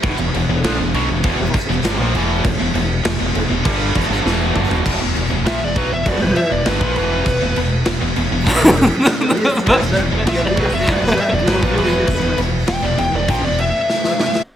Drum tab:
CC |x-x-x-x-x-x-x-x-|x-x-x-x-x-x-----|x-x-x-x-x-x-x-x-|x-x-x-x-x-x-x-x-|
SD |----o-------o---|----o-------o---|----o-------o---|----o-------o---|
T2 |----------------|--------------o-|----------------|----------------|
FT |----------------|---------------o|----------------|----------------|
BD |o-------o-o-----|o-------o-o-----|o-----o-o----o--|o-------o-------|

CC |x-x-x-x-x-x-x-x-|x-x-x-x-x-x-----|
SD |----o-------o---|----o-------oooo|
T2 |----------------|----------------|
FT |----------------|----------------|
BD |o-----o-o----o--|o-------o-------|